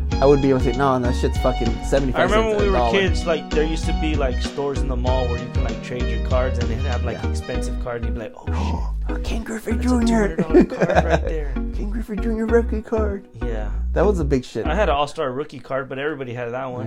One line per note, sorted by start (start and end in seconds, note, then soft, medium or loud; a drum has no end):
0.00 0.11 G#2 medium
0.00 0.19 D#3 medium
0.00 0.19 G#3 medium
0.00 0.19 B3 medium
0.00 0.19 D#4 medium
0.12 0.40 F#1 loud
0.12 2.59 F#2 medium
0.12 0.56 A#3 loud
0.12 0.56 C#4 medium
0.12 0.56 F#4 medium
0.12 0.56 A#4 loud
0.12 0.37 G#5 loud
0.12 kick loud
0.12 closed hi-hat medium
0.43 0.73 F#3 medium
0.43 1.04 A#3 medium
0.43 1.05 C#4 medium
0.43 closed hi-hat medium
0.60 0.72 F#1 medium
0.60 0.80 A#3 medium
0.60 0.80 C#4 medium
0.60 0.80 F#4 medium
0.60 0.80 A#4 medium
0.60 0.71 F#5 medium
0.60 kick loud
0.74 1.04 F#3 medium
0.74 closed hi-hat medium
1.04 1.33 C#2 medium
1.04 1.66 F#3 medium
1.04 1.27 A#3 medium
1.04 1.66 A#3 medium
1.04 1.27 C#4 medium
1.04 1.66 C#4 medium
1.04 1.27 F#4 medium
1.04 1.27 A#4 medium
1.04 1.19 A#5 medium
1.04 closed hi-hat soft
1.35 1.80 F#1 loud
1.35 2.59 C#3 medium
1.35 1.81 F#5 loud
1.35 kick loud
1.35 closed hi-hat medium
1.66 2.90 F#3 medium
1.66 1.88 A#3 medium
1.66 2.66 A#3 medium
1.66 1.89 C#4 medium
1.66 2.67 C#4 medium
1.66 1.89 F#4 medium
1.66 1.89 A#4 medium
1.66 kick loud
1.66 cross-stick medium
1.66 snare loud
1.66 closed hi-hat medium
1.84 2.12 F#1 medium
1.97 cross-stick loud
1.97 snare medium
1.97 closed hi-hat medium
2.28 2.44 F#1 medium
2.28 2.57 A#3 medium
2.28 2.57 C#4 medium
2.28 2.57 F#4 medium
2.28 2.57 A#4 medium
2.28 closed hi-hat soft
2.59 2.87 B1 loud
2.59 3.03 B3 loud
2.59 3.03 D#4 medium
2.59 3.03 F#4 medium
2.59 3.03 B4 loud
2.59 2.84 D#5 loud
2.59 kick loud
2.59 closed hi-hat medium
2.90 3.20 F#3 medium
2.90 3.51 B3 medium
2.90 3.53 D#4 medium
2.90 closed hi-hat medium
3.07 3.20 D#2 medium
3.07 3.27 B3 medium
3.07 3.27 D#4 medium
3.07 3.27 F#4 medium
3.07 3.27 B4 medium
3.07 3.33 F#5 medium
3.07 kick loud
3.21 3.51 F#3 medium
3.21 closed hi-hat medium
3.51 3.80 F#1 loud
3.51 3.82 F#3 medium
3.51 3.74 B3 medium
3.51 4.13 B3 medium
3.51 3.74 D#4 medium
3.51 4.15 D#4 medium
3.51 3.74 F#4 medium
3.51 3.74 B4 medium
3.51 3.77 G#5 medium
3.51 cross-stick loud
3.51 snare loud
3.51 closed hi-hat medium
3.83 4.27 B1 loud
3.83 4.13 F#3 medium
3.83 3.97 F#5 medium
3.83 kick loud
3.83 closed hi-hat medium
4.14 5.14 F#3 medium
4.14 4.36 B3 medium
4.14 5.14 B3 medium
4.14 4.36 D#4 medium
4.14 5.39 D#4 medium
4.14 4.36 F#4 medium
4.14 4.36 B4 medium
4.14 kick loud
4.14 closed hi-hat medium
4.31 4.44 B1 medium
4.31 4.42 D#5 medium
4.44 cross-stick loud
4.44 snare loud
4.44 closed hi-hat medium
4.76 5.04 A#1 medium
4.76 4.98 B3 medium
4.76 4.98 D#4 medium
4.76 4.98 F#4 medium
4.76 4.98 B4 medium
4.76 kick medium
4.76 closed hi-hat soft
5.07 5.35 D#2 loud
5.07 8.12 D#3 medium
5.07 5.51 A#3 medium
5.07 5.51 D#4 medium
5.07 5.51 G4 medium
5.07 5.51 A#4 loud
5.07 5.32 D#5 loud
5.07 kick loud
5.07 closed hi-hat medium
5.38 5.68 G3 medium
5.38 5.99 A#3 medium
5.38 6.00 D#4 medium
5.38 closed hi-hat medium
5.55 5.67 D#2 loud
5.55 5.75 A#3 medium
5.55 5.75 D#4 medium
5.55 5.75 G4 medium
5.55 5.75 A#4 medium
5.55 5.66 C#5 medium
5.55 kick loud
5.69 5.98 G3 medium
5.69 cross-stick medium
5.69 snare medium
5.69 closed hi-hat medium
6.00 6.28 A#1 medium
6.00 6.29 G3 medium
6.00 6.22 A#3 medium
6.00 6.61 A#3 medium
6.00 6.22 D#4 medium
6.00 6.62 D#4 medium
6.00 6.22 G4 medium
6.00 6.22 A#4 medium
6.00 6.14 D#5 medium
6.00 closed hi-hat medium
6.30 6.75 D#2 loud
6.30 6.60 G3 medium
6.30 6.44 C#5 medium
6.30 kick loud
6.30 closed hi-hat medium
6.61 7.61 G3 medium
6.61 6.83 A#3 medium
6.61 7.61 A#3 medium
6.61 6.83 D#4 medium
6.61 8.12 D#4 medium
6.61 6.83 G4 medium
6.61 6.84 A#4 medium
6.61 kick medium
6.61 cross-stick medium
6.61 snare loud
6.61 closed hi-hat medium
6.79 7.07 D#2 medium
6.79 6.90 D#5 medium
6.92 cross-stick medium
6.92 closed hi-hat medium
7.10 7.21 G5 medium
7.23 7.39 D#2 medium
7.23 7.52 A#3 medium
7.23 7.52 D#4 medium
7.23 7.52 G4 medium
7.23 7.52 A#4 medium
7.23 closed hi-hat soft
7.41 7.52 D#5 medium
7.54 7.82 G#1 loud
7.54 7.98 B3 medium
7.54 7.98 D#4 medium
7.54 7.98 G#4 medium
7.54 7.99 B4 loud
8.02 8.15 B1 medium
8.02 8.22 B3 medium
8.02 8.22 D#4 medium
8.02 8.22 G#4 medium
8.02 8.22 B4 medium
8.47 8.75 D#2 medium
8.47 8.69 B3 medium
8.47 8.69 D#4 medium
8.47 8.69 G#4 medium
8.47 8.69 B4 medium
8.78 9.22 G#1 loud
9.09 9.31 B3 medium
9.09 9.31 D#4 medium
9.09 9.31 G#4 medium
9.09 9.31 B4 medium
9.26 9.38 G#1 medium
9.70 9.99 C#2 medium
9.70 9.93 B3 medium
9.70 9.93 D#4 medium
9.70 9.93 G#4 medium
9.70 9.93 B4 medium
10.01 10.30 F#1 loud
10.01 10.46 A#3 medium
10.01 10.46 C#4 medium
10.01 10.46 F#4 medium
10.01 10.46 A#4 loud
10.50 10.62 F#1 medium
10.50 10.69 A#3 medium
10.50 10.69 C#4 medium
10.50 10.69 F#4 medium
10.50 10.70 A#4 medium
10.94 11.22 C#2 medium
10.94 11.16 A#3 medium
10.94 11.16 C#4 medium
10.94 11.16 F#4 medium
10.94 11.16 A#4 medium
11.25 11.69 F#1 loud
11.56 11.78 A#3 medium
11.56 11.78 C#4 medium
11.56 11.78 F#4 medium
11.56 11.78 A#4 medium
11.73 12.01 F#1 medium
12.17 12.34 F#1 medium
12.17 12.46 A#3 medium
12.17 12.47 C#4 medium
12.17 12.47 F#4 medium
12.17 12.47 A#4 medium
12.48 12.77 B1 loud
12.48 12.93 B3 medium
12.48 12.93 D#4 medium
12.48 12.93 F#4 medium
12.48 12.93 B4 loud
12.97 13.10 C#2 medium
12.97 13.17 B3 medium
12.97 13.17 D#4 medium
12.97 13.17 F#4 medium
12.97 13.17 B4 medium
13.41 13.74 F#1 medium
13.41 13.64 B3 medium
13.41 13.64 D#4 medium
13.41 13.64 F#4 medium
13.41 13.64 B4 medium
13.72 14.17 B1 loud
14.03 14.25 B3 medium
14.03 14.25 D#4 medium
14.03 14.26 F#4 medium
14.03 14.26 B4 medium
14.21 14.33 B1 medium
14.65 14.93 A#1 medium
14.65 14.87 B3 medium
14.65 14.87 D#4 medium
14.65 14.88 F#4 medium
14.65 14.88 B4 medium